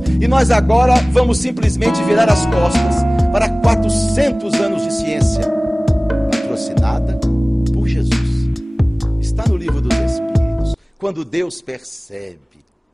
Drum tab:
HH |x-x-x-xxx-x-x-x-|x-x-x-xxx-x-x-x-|x-x-x-x-x-x-x-x-|
SD |----o------ro---|----o------ro---|----o------ro---|
BD |-------o--o---o-|o------o--o---o-|-------o--o---o-|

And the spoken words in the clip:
E nós agora vamos simplesmente virar as costas para 400 anos de ciência, patrocinada por Jesus. Está no livro dos Espíritos, quando Deus percebe